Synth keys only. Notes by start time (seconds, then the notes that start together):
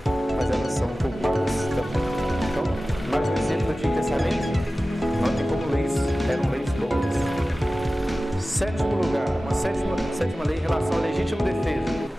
0.06 C#4 F#4 A4
1.24 C#4 F#4 A4
1.95 C#4 F#4 B4
3.13 C#4 F#4 A4
3.84 B3 E4 G#4
5.02 B3 E4 G#4
5.73 C#4 F4 G#4
6.91 C#4 F4 B4
7.62 C#4 F#4 A4
8.80 C#4 F#4 A4
9.51 C#4 F#4 A4
10.69 C#4 F#4 A4
11.40 B3 E4 G#4